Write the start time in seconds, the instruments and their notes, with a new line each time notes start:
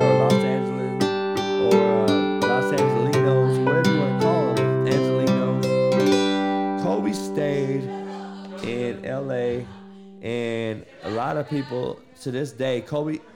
Already playing: steel-string acoustic guitar C3 G3 C4 E4 C5, upright piano A4
0.30 steel-string acoustic guitar G3
1.00 steel-string acoustic guitar D4, upright piano G4
1.35 upright piano G4, steel-string acoustic guitar G4
1.71 steel-string acoustic guitar G3, upright piano A4
2.08 steel-string acoustic guitar D4
2.42 steel-string acoustic guitar D4, upright piano B4
2.78 steel-string acoustic guitar C3, upright piano A4
3.13 steel-string acoustic guitar C3, upright piano G4
3.67 upright piano B4
3.84 steel-string acoustic guitar G3
4.20 steel-string acoustic guitar E4, upright piano A4
4.55 steel-string acoustic guitar C3, upright piano G4
4.91 steel-string acoustic guitar C4
5.27 steel-string acoustic guitar G3
5.63 steel-string acoustic guitar C5
5.92 steel-string acoustic guitar G3
5.96 steel-string acoustic guitar D4, upright piano G4
6.06 steel-string acoustic guitar G4
6.12 steel-string acoustic guitar B4